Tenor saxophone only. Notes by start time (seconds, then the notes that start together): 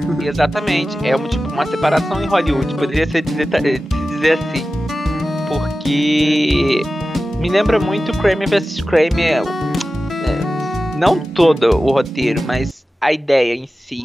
0.54 G#3
0.70 F#3
0.86 G#3
1.02 A3
1.19 A#3
1.34 B3
1.45 D4
1.56 F#4
1.65 A4
1.84 G#4
2.00 F#4
2.14 E4
2.28 D4
2.46 C#4
2.62 B3
2.78 F#3
3.92 D4
4.23 D#4
4.57 A#3
4.88 D4
5.23 D#4
6.54 D4
6.84 D#4
7.17 A#3
7.48 D4
7.81 D#4
9.13 E4
9.45 F#4
9.78 C#4
10.10 E4
10.44 F#4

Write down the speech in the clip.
Exatamente. É uma, tipo, uma separação em Hollywood. Poderia ser dizer, eh, se dizer assim. Porque me lembra muito Kramer vs. Kramer. é, não todo o roteiro, mas a ideia em si.